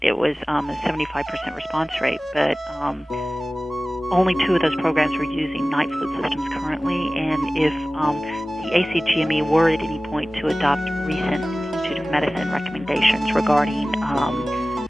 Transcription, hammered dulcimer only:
3.10 4.34 B2 medium
4.34 5.58 C#3 medium
5.59 6.81 C#3 soft
6.82 8.04 C#3 medium
8.02 9.21 A2 medium
9.22 11.10 A2 medium
10.47 12.33 F#3 soft
14.14 14.87 B2 medium

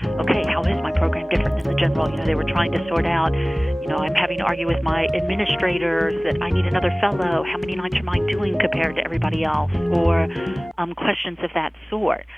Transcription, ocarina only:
0.05 0.37 C5 loud
0.36 0.67 D#5 medium
0.66 0.88 F5 medium
0.87 1.06 D#5 medium
1.06 1.13 D#5 medium
1.13 1.20 D#5 medium
1.20 1.27 D#5 medium
1.27 1.34 D#5 medium
1.36 1.42 D#5 medium
1.43 1.49 D#5 medium
1.49 1.56 D#5 medium
1.65 1.71 C#5 medium
1.71 1.79 C#5 medium
1.79 1.87 C#5 medium
1.88 1.95 C#5 medium
1.96 2.02 C#5 medium
2.03 2.10 C#5 soft
2.11 2.16 C#5 medium
2.17 2.24 C#5 medium
2.24 2.32 C#5 medium
2.33 2.40 C#5 soft
2.41 2.48 C#5 soft
2.49 2.55 C#5 soft
2.56 2.62 C#5 medium
2.64 2.70 C#5 medium
2.71 2.77 C#5 soft
2.78 2.84 C#5 medium
2.84 2.92 C#5 medium
3.26 3.68 A#4 medium
3.67 3.88 C5 medium
3.87 4.08 C#5 medium
4.06 4.26 D#5 medium
4.27 4.34 C#5 medium
4.35 4.41 C#5 soft
4.42 4.49 C#5 medium
4.49 4.56 C#5 medium
4.57 4.64 C#5 medium
4.64 4.72 C#5 medium
4.73 4.80 C#5 medium
4.88 5.30 D#5 loud
5.29 5.70 F5 medium
5.70 5.89 F#4 medium
5.90 6.47 G#4 loud
6.72 7.15 F5 loud
7.14 7.55 F#4 loud
7.53 7.75 G#4 medium
7.74 7.93 F#4 medium
8.14 8.56 G#4 medium
8.54 8.74 D#5 medium
9.76 10.32 G#4 loud
10.37 10.56 F#4 medium
10.58 10.72 F5 medium

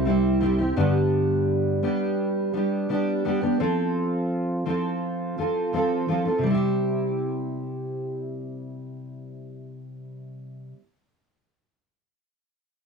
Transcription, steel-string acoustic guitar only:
0.05 0.39 G3 medium
0.05 0.40 C4 medium
0.05 0.40 E4 medium
0.05 0.41 G4 medium
0.41 0.59 G3 medium
0.41 0.59 C4 medium
0.41 0.58 E4 medium
0.41 0.57 G4 medium
0.58 0.77 C4 soft
0.58 0.77 E4 soft
0.58 0.76 G4 medium
0.76 1.83 G2 medium
0.76 1.83 D3 medium
0.76 1.81 G3 medium
0.76 1.82 B3 medium
0.76 1.82 D4 medium
0.76 1.83 G4 medium
1.83 2.52 G3 medium
1.83 2.53 B3 medium
1.83 2.53 D4 medium
1.83 2.54 G4 medium
2.53 2.88 G3 medium
2.53 2.89 B3 medium
2.53 2.89 D4 medium
2.53 2.90 G4 medium
2.89 3.24 G3 medium
2.89 3.24 B3 medium
2.89 3.24 D4 medium
2.89 3.25 G4 medium
3.25 3.42 G3 medium
3.25 3.42 B3 medium
3.25 3.41 D4 medium
3.25 3.40 G4 medium
3.41 3.60 G3 soft
3.41 3.59 B3 soft
3.41 3.60 D4 soft
3.41 3.60 G4 medium
3.60 4.64 F3 medium
3.60 4.66 C4 medium
3.60 4.66 F4 medium
3.60 4.67 A4 medium
4.66 5.36 F3 medium
4.66 5.38 C4 medium
4.66 5.37 F4 medium
4.66 5.38 A4 medium
5.38 5.72 F3 soft
5.38 5.73 C4 soft
5.38 5.73 F4 medium
5.38 5.74 A4 medium
5.73 6.07 F3 soft
5.73 6.07 C4 medium
5.73 6.08 F4 soft
5.73 6.09 A4 medium
6.08 6.26 F3 medium
6.08 6.26 C4 medium
6.08 6.25 F4 medium
6.08 6.24 A4 medium
6.25 6.44 C4 soft
6.25 6.44 F4 soft
6.25 6.43 A4 soft
6.38 10.72 C3 medium
6.43 10.77 G3 medium
6.43 10.79 C4 medium
6.51 10.81 E4 medium
6.51 10.83 G4 medium

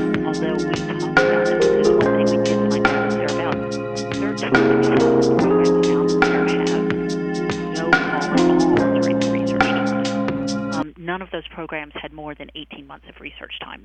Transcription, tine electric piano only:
0.00 2.02 F3 medium
0.00 2.02 C4 medium
0.00 2.02 D#4 medium
0.00 1.18 G#4 medium
1.17 1.57 G#4 soft
1.17 1.57 C5 medium
1.60 1.83 G4 medium
1.60 1.82 A#4 medium
1.85 2.24 F4 medium
1.85 2.24 G#4 medium
1.99 3.10 A#2 medium
1.99 3.11 G#3 medium
2.03 3.13 C#4 medium
2.03 3.14 C5 medium
4.52 4.88 C3 loud
4.52 4.89 A#3 medium
4.56 4.90 E4 medium
4.56 4.91 G#4 medium
4.94 5.25 C3 medium
4.94 5.26 A#3 medium
4.99 5.27 E4 medium
4.99 5.28 A#4 medium
5.37 6.49 F3 medium
5.37 6.50 C4 medium
5.42 6.51 D#4 medium
5.42 5.49 G4 medium
5.51 6.55 G#4 loud
8.32 8.62 F3 medium
8.32 8.64 C4 medium
8.37 8.65 D#4 medium
8.37 8.66 F4 medium
8.73 9.86 A#2 medium
8.73 9.87 G#3 medium
8.78 9.88 C#4 medium
8.78 9.89 C5 medium

